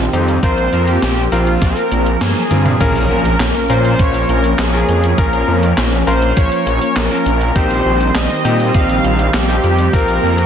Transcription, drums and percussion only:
0.13 closed hi-hat medium
0.28 closed hi-hat soft
0.43 kick loud
0.43 closed hi-hat medium
0.58 closed hi-hat soft
0.73 closed hi-hat soft
0.88 closed hi-hat soft
1.02 snare loud
1.02 closed hi-hat loud
1.17 closed hi-hat soft
1.32 closed hi-hat medium
1.47 closed hi-hat soft
1.62 kick loud
1.62 snare medium
1.62 closed hi-hat medium
1.77 closed hi-hat soft
1.92 closed hi-hat medium
2.06 closed hi-hat soft
2.21 snare loud
2.21 closed hi-hat medium
2.36 closed hi-hat soft
2.36 high tom soft
2.51 closed hi-hat medium
2.51 mid tom medium
2.66 closed hi-hat soft
2.66 mid tom medium
2.80 kick loud
2.80 closed hi-hat medium
2.80 crash loud
2.95 closed hi-hat soft
3.25 closed hi-hat soft
3.40 snare loud
3.40 clap loud
3.40 closed hi-hat loud
3.55 snare soft
3.55 closed hi-hat soft
3.70 closed hi-hat medium
3.85 closed hi-hat soft
3.99 kick loud
3.99 closed hi-hat loud
4.14 closed hi-hat soft
4.29 closed hi-hat medium
4.44 closed hi-hat soft
4.59 snare loud
4.59 clap loud
4.59 closed hi-hat loud
4.74 closed hi-hat soft
4.89 closed hi-hat medium
5.03 closed hi-hat soft
5.18 kick loud
5.18 closed hi-hat loud
5.33 closed hi-hat soft
5.63 closed hi-hat soft
5.78 snare loud
5.78 clap loud
5.78 closed hi-hat loud
5.92 snare soft
5.92 closed hi-hat soft
6.07 closed hi-hat medium
6.22 closed hi-hat soft
6.37 kick loud
6.37 closed hi-hat loud
6.52 closed hi-hat soft
6.67 closed hi-hat medium
6.82 closed hi-hat soft
6.96 snare loud
6.96 clap loud
6.96 closed hi-hat loud
7.11 closed hi-hat soft
7.26 closed hi-hat medium
7.41 closed hi-hat soft
7.56 kick loud
7.56 closed hi-hat medium
7.71 closed hi-hat soft
8.00 closed hi-hat soft
8.15 snare loud
8.15 clap medium
8.15 closed hi-hat medium
8.30 snare soft
8.30 closed hi-hat soft
8.45 closed hi-hat medium
8.60 closed hi-hat soft
8.74 kick loud
8.74 closed hi-hat medium
8.89 closed hi-hat soft
9.04 closed hi-hat medium
9.19 closed hi-hat soft
9.34 snare loud
9.34 clap medium
9.34 closed hi-hat loud
9.49 closed hi-hat soft
9.64 closed hi-hat medium
9.79 closed hi-hat soft
9.93 kick loud
9.93 closed hi-hat medium
10.08 closed hi-hat soft
10.38 closed hi-hat soft

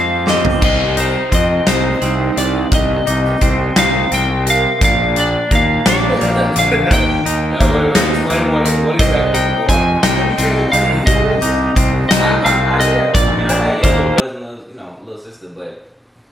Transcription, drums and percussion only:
0.27 snare medium
0.45 floor tom medium
0.62 kick medium
0.62 crash medium
0.97 closed hi-hat medium
1.32 kick medium
1.32 closed hi-hat medium
1.67 snare medium
1.67 closed hi-hat medium
2.01 closed hi-hat soft
2.37 closed hi-hat medium
2.71 kick medium
2.71 closed hi-hat medium
3.07 closed hi-hat medium
3.41 kick medium
3.41 closed hi-hat medium
3.76 snare medium
3.76 closed hi-hat medium
4.12 closed hi-hat medium
4.47 closed hi-hat medium
4.81 kick medium
4.81 closed hi-hat medium
5.16 closed hi-hat medium
5.51 kick medium
5.51 closed hi-hat medium
5.86 snare loud
5.86 closed hi-hat medium
6.21 closed hi-hat soft
6.56 closed hi-hat medium
6.91 kick loud
6.91 closed hi-hat medium
7.26 closed hi-hat medium
7.60 kick medium
7.60 closed hi-hat medium
7.95 snare medium
7.95 closed hi-hat medium
8.30 closed hi-hat soft
8.65 closed hi-hat medium
8.99 kick loud
8.99 closed hi-hat medium
9.34 closed hi-hat medium
9.69 kick medium
9.69 closed hi-hat medium
10.03 snare medium
10.03 closed hi-hat medium
10.38 closed hi-hat medium
10.73 closed hi-hat medium
11.07 kick loud
11.07 closed hi-hat medium
11.42 closed hi-hat medium
11.76 kick medium
11.76 closed hi-hat medium
12.11 snare loud
12.11 closed hi-hat medium
12.46 closed hi-hat soft
12.80 closed hi-hat medium
13.15 kick loud
13.15 closed hi-hat medium
13.49 closed hi-hat medium
13.83 kick medium
13.83 closed hi-hat medium

